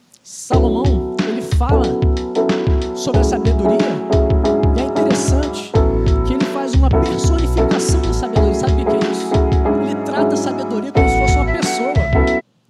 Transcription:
0.52 1.44 F#3 loud
0.52 1.44 B3 medium
0.52 1.44 C#4 medium
0.52 1.44 E4 medium
0.52 1.44 A4 loud
0.52 kick loud
0.52 closed hi-hat medium
0.85 kick medium
0.85 closed hi-hat medium
1.19 snare loud
1.19 closed hi-hat medium
1.52 kick medium
1.52 closed hi-hat medium
1.69 2.30 F#3 medium
1.69 2.30 B3 medium
1.69 2.30 C#4 medium
1.69 2.30 E4 medium
1.69 2.30 A4 medium
1.69 kick medium
1.84 closed hi-hat medium
2.02 kick loud
2.17 closed hi-hat medium
2.35 3.09 F#3 medium
2.35 3.09 B3 medium
2.35 3.09 C#4 medium
2.35 3.09 E4 medium
2.35 3.09 A4 loud
2.35 closed hi-hat medium
2.49 snare loud
2.49 closed hi-hat loud
2.67 kick medium
2.67 snare soft
2.82 closed hi-hat medium
3.13 3.61 F#3 medium
3.13 3.61 A3 medium
3.13 3.61 C#4 medium
3.13 3.61 E4 medium
3.13 3.61 G#4 loud
3.13 kick loud
3.13 closed hi-hat medium
3.46 kick medium
3.46 closed hi-hat medium
3.64 4.08 F#3 medium
3.64 4.08 A3 medium
3.64 4.08 C#4 medium
3.64 4.08 E4 medium
3.64 4.09 G#4 loud
3.80 snare loud
3.80 closed hi-hat medium
4.09 4.42 F#3 medium
4.09 4.43 A3 medium
4.09 4.42 C#4 medium
4.09 4.42 E4 medium
4.09 4.43 G#4 loud
4.09 kick medium
4.09 closed hi-hat medium
4.30 kick medium
4.43 4.91 G#2 medium
4.43 4.91 F#3 medium
4.43 4.91 C#4 medium
4.43 4.91 D4 medium
4.43 4.91 E4 medium
4.43 4.91 G#4 loud
4.43 closed hi-hat medium
4.63 kick loud
4.78 closed hi-hat medium
4.95 5.55 G#2 medium
4.95 5.55 F#3 medium
4.95 5.55 C#4 medium
4.95 5.55 D4 medium
4.95 5.55 E4 medium
4.95 5.55 G#4 medium
4.95 closed hi-hat soft
5.10 snare loud
5.10 closed hi-hat loud
5.28 kick medium
5.43 closed hi-hat medium
5.73 6.31 A1 loud
5.73 6.65 F#3 loud
5.73 6.65 B3 medium
5.73 6.66 C#4 medium
5.73 6.66 E4 medium
5.73 6.66 A4 loud
5.73 kick loud
5.73 closed hi-hat medium
6.06 kick medium
6.06 closed hi-hat medium
6.40 snare loud
6.40 closed hi-hat medium
6.73 7.01 C#2 medium
6.73 kick medium
6.73 closed hi-hat medium
6.91 7.51 F#3 medium
6.91 7.51 B3 medium
6.91 7.52 C#4 medium
6.91 7.52 E4 medium
6.91 7.52 A4 medium
6.91 kick medium
7.06 closed hi-hat medium
7.24 kick loud
7.38 7.66 B1 loud
7.38 closed hi-hat medium
7.57 8.31 F#3 loud
7.57 8.31 B3 medium
7.57 8.31 C#4 medium
7.57 8.31 E4 medium
7.57 8.31 A4 loud
7.57 closed hi-hat medium
7.71 snare loud
7.71 closed hi-hat loud
7.89 kick medium
7.89 snare soft
8.03 8.19 A1 medium
8.03 closed hi-hat medium
8.35 8.82 F#3 medium
8.35 8.83 A3 medium
8.35 8.83 C#4 medium
8.35 8.83 E4 medium
8.35 8.83 G#4 loud
8.35 kick loud
8.35 closed hi-hat medium
8.67 kick medium
8.67 closed hi-hat medium
8.86 9.30 F#3 medium
8.86 9.30 A3 medium
8.86 9.30 C#4 medium
8.86 9.30 E4 medium
8.86 9.30 G#4 loud
9.01 snare loud
9.01 closed hi-hat medium
9.20 closed hi-hat medium
9.31 9.63 F#3 loud
9.31 9.65 A3 medium
9.31 9.64 C#4 medium
9.31 9.64 E4 medium
9.31 9.64 G#4 loud
9.31 kick medium
9.31 closed hi-hat medium
9.52 kick medium
9.52 closed hi-hat medium
9.65 10.12 G#2 medium
9.65 10.13 F#3 medium
9.65 10.13 C#4 medium
9.65 10.13 D4 medium
9.65 10.13 E4 medium
9.65 10.13 G#4 loud
10.17 10.76 G#2 medium
10.17 10.77 F#3 medium
10.17 10.77 C#4 medium
10.17 10.77 D4 medium
10.17 10.77 E4 medium
10.17 10.77 G#4 medium
10.95 11.52 A1 loud
10.95 11.87 F#3 medium
10.95 11.87 B3 medium
10.95 11.87 C#4 medium
10.95 11.88 E4 medium
10.95 11.88 A4 loud
10.95 11.44 F#5 loud
10.95 kick loud
10.95 closed hi-hat medium
11.28 kick medium
11.28 closed hi-hat medium
11.47 11.60 E5 medium
11.62 11.92 F#5 medium
11.62 snare loud
11.62 closed hi-hat loud
11.94 12.23 C#2 loud
11.94 12.41 E5 medium
11.94 kick medium
11.94 open hi-hat medium
12.13 12.41 F#3 medium
12.13 12.41 B3 medium
12.13 12.41 C#4 medium
12.13 12.41 E4 medium
12.13 12.41 A4 loud
12.13 kick medium
12.27 closed hi-hat medium

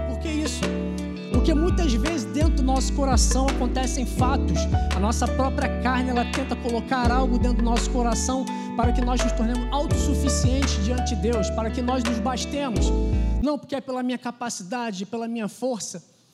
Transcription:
0.00 1.12 D2 loud
0.00 1.38 D3 medium
0.00 0.57 F#3 medium
0.00 0.61 F#3 medium
0.00 0.26 B3 medium
0.00 0.58 B3 medium
0.00 0.59 D4 medium
0.00 0.59 E4 medium
0.00 0.98 E4 medium
0.00 0.60 A4 medium
0.00 0.64 E5 loud
0.00 0.91 B5 medium
0.00 1.12 D6 medium
0.27 0.45 A3 medium
0.45 1.41 B3 medium
0.45 cross-stick medium
0.62 1.33 F#3 medium
0.62 1.41 F#3 medium
0.62 1.32 B3 soft
0.62 1.33 D4 soft
0.62 1.34 E4 soft
0.62 1.35 A4 medium
0.62 1.12 D5 medium
0.62 clap loud
0.62 closed hi-hat medium
0.98 1.16 D4 medium
0.98 closed hi-hat medium
1.16 1.34 E4 medium
1.31 1.68 A1 loud
1.31 4.20 A2 medium
1.31 3.43 G3 medium
1.31 3.43 B3 medium
1.31 3.44 D4 medium
1.31 2.41 E4 medium
1.31 3.45 E4 medium
1.31 3.41 D6 medium
1.31 kick loud
1.31 closed hi-hat medium
1.37 3.45 A4 medium
1.56 3.62 F#6 medium
1.70 2.04 A1 loud
1.70 2.76 G3 medium
2.05 3.12 D4 medium
2.05 clap loud
2.05 closed hi-hat medium
2.41 3.10 A1 loud
2.41 3.83 E4 medium
2.41 kick loud
2.41 closed hi-hat medium
2.76 3.47 G3 medium
2.76 closed hi-hat medium
3.12 4.15 A1 loud
3.12 4.91 D4 medium
3.12 kick medium
3.31 cross-stick medium
3.47 4.19 G3 medium
3.47 4.27 G3 medium
3.47 4.17 B3 medium
3.47 4.19 D4 medium
3.47 4.20 E4 medium
3.47 4.20 F#4 medium
3.47 clap loud
3.47 closed hi-hat medium
3.83 4.20 E4 medium
3.83 closed hi-hat medium
4.17 4.71 D2 loud
4.17 7.69 D3 medium
4.17 7.00 F#3 medium
4.17 7.01 B3 medium
4.17 7.01 D4 medium
4.17 5.26 E4 medium
4.17 7.02 E4 medium
4.17 kick loud
4.17 closed hi-hat medium
4.22 7.03 A4 medium
4.55 5.62 F#3 medium
4.55 4.61 E5 loud
4.72 6.83 D2 loud
4.72 5.23 F#5 loud
4.72 kick loud
4.91 5.98 B3 medium
4.91 clap loud
4.91 closed hi-hat medium
5.26 5.44 D4 medium
5.26 5.62 D5 medium
5.26 closed hi-hat medium
5.44 6.68 E4 medium
5.62 6.34 F#3 medium
5.62 6.66 D5 medium
5.62 7.37 F#5 medium
5.62 closed hi-hat medium
5.85 7.57 A5 medium
5.98 6.16 A3 medium
6.16 7.12 B3 medium
6.16 cross-stick medium
6.33 7.05 F#3 medium
6.33 clap loud
6.33 closed hi-hat medium
6.69 7.12 E4 medium
6.69 closed hi-hat medium
7.03 7.39 G1 loud
7.03 9.86 G3 medium
7.03 9.91 G3 medium
7.03 9.86 B3 medium
7.03 9.87 D4 medium
7.03 9.87 F#4 medium
7.03 8.12 A4 medium
7.03 kick loud
7.03 closed hi-hat medium
7.08 9.88 A4 medium
7.41 8.14 G1 loud
7.41 8.47 B3 medium
7.59 cross-stick medium
7.76 8.83 F#4 medium
7.76 clap loud
7.76 closed hi-hat medium
8.12 8.29 D2 loud
8.12 9.55 A4 medium
8.12 closed hi-hat medium
8.47 9.19 B3 medium
8.47 10.23 A5 medium
8.47 closed hi-hat medium
8.83 9.87 G1 loud
8.83 9.91 F#4 medium
8.83 9.21 F#5 loud
8.83 kick medium
9.02 cross-stick medium
9.19 10.62 B3 medium
9.19 9.93 E5 loud
9.19 clap loud
9.19 closed hi-hat medium
9.55 10.66 A4 medium
9.55 closed hi-hat medium
9.88 10.42 D2 loud
9.88 12.80 D3 medium
9.88 12.71 F#3 medium
9.88 12.72 B3 medium
9.88 12.73 D4 medium
9.88 10.98 E4 medium
9.88 12.73 E4 medium
9.88 10.25 D5 loud
9.88 kick loud
9.88 closed hi-hat medium
9.94 9.99 G4 medium
10.00 12.77 A4 medium
10.27 11.33 F#3 medium
10.27 11.00 D5 loud
10.44 12.54 D2 loud
10.44 kick loud
10.62 11.68 B3 medium
10.62 clap loud
10.62 closed hi-hat medium
10.98 12.41 E4 medium
10.98 11.35 F#5 medium
10.98 closed hi-hat medium
11.33 12.04 F#3 medium
11.33 12.08 E5 loud
11.33 closed hi-hat medium
11.70 12.84 B3 medium
11.88 cross-stick medium
12.05 12.84 F#3 medium
12.05 12.56 D5 medium
12.05 clap loud
12.05 closed hi-hat medium
12.41 12.77 E4 medium
12.41 closed hi-hat medium
12.74 13.11 A1 loud
12.74 13.42 A2 medium
12.74 13.42 G3 medium
12.74 13.42 B3 medium
12.74 13.42 D4 medium
12.74 13.42 E4 medium
12.74 kick loud
12.74 closed hi-hat medium
12.79 12.84 G#4 medium
12.86 13.42 A4 medium
13.13 13.42 A1 loud
13.13 13.42 G3 medium

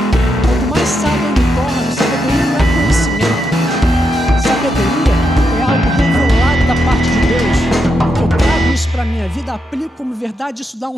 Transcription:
0.13 0.45 B1 medium
0.13 0.68 B2 medium
0.13 0.68 A3 medium
0.13 kick loud
0.13 open hi-hat medium
0.44 0.56 B2 medium
0.44 kick medium
0.44 snare soft
0.44 open hi-hat medium
0.74 0.86 D#2 medium
0.74 1.02 B2 medium
0.74 1.03 G#3 medium
0.74 snare loud
0.74 open hi-hat medium
1.05 1.17 D2 medium
1.05 1.33 B2 medium
1.05 1.33 G#3 medium
1.05 open hi-hat medium
1.35 1.91 E2 medium
1.35 1.60 E2 loud
1.35 1.91 B2 medium
1.35 kick loud
1.35 open hi-hat medium
1.68 2.57 A5 loud
1.68 open hi-hat soft
1.97 2.25 E2 medium
1.97 2.25 C#3 medium
1.97 snare loud
1.97 open hi-hat medium
2.28 2.41 B1 medium
2.28 2.56 E2 medium
2.28 2.56 C#3 medium
2.28 open hi-hat medium
2.60 3.15 E2 medium
2.60 2.90 E2 medium
2.60 3.15 D3 medium
2.60 3.50 B5 medium
2.60 kick loud
2.60 open hi-hat medium
2.90 3.02 E3 medium
2.90 kick medium
2.90 snare soft
2.90 open hi-hat medium
3.21 3.48 E2 medium
3.21 3.33 A2 medium
3.21 3.49 C#3 medium
3.21 snare loud
3.21 open hi-hat medium
3.52 3.80 E2 medium
3.52 3.80 C#3 medium
3.52 3.64 E3 medium
3.52 3.68 A5 medium
3.52 open hi-hat medium
3.68 4.57 G5 medium
3.68 snare soft
3.82 4.38 E2 medium
3.82 4.06 E2 loud
3.82 4.38 B2 medium
3.82 kick loud
3.82 open hi-hat medium
4.12 open hi-hat soft
4.28 kick medium
4.43 4.72 E2 medium
4.43 4.72 C#3 medium
4.43 snare loud
4.43 open hi-hat medium
4.59 5.19 D5 medium
4.74 4.86 B1 medium
4.74 5.03 E2 medium
4.74 5.03 C#3 medium
4.74 open hi-hat medium
5.06 5.38 E2 medium
5.06 5.62 E2 medium
5.06 5.62 D3 medium
5.06 kick loud
5.06 open hi-hat medium
5.23 5.97 G5 medium
5.37 5.49 E3 medium
5.37 kick medium
5.37 open hi-hat medium
5.67 5.96 E2 medium
5.67 5.79 A2 medium
5.67 5.96 C#3 medium
5.67 high tom medium
5.83 kick medium
5.99 6.27 E2 medium
5.99 6.27 C#3 medium
5.99 6.11 E3 medium
5.99 6.29 B5 medium
5.99 kick medium
6.14 floor tom medium
6.29 8.28 E1 medium
6.29 8.39 E2 medium
6.29 8.41 B2 loud
6.29 8.29 B5 loud
6.29 kick loud
6.29 crash medium
6.34 8.43 E3 medium
6.61 kick medium
6.61 crash soft
6.76 crash soft
6.92 kick medium
6.92 crash soft
7.07 crash soft
7.23 kick medium
7.23 crash soft
7.39 crash medium
7.54 kick medium
7.54 crash soft
7.71 snare medium
7.85 high tom medium
8.00 mid tom medium
8.15 mid tom loud
8.31 floor tom loud
8.39 8.65 E1 medium
8.39 8.67 E2 medium
8.39 8.68 B2 loud
8.39 8.68 B5 loud
8.39 kick loud
8.39 snare loud
8.39 crash loud
8.44 8.69 E3 loud

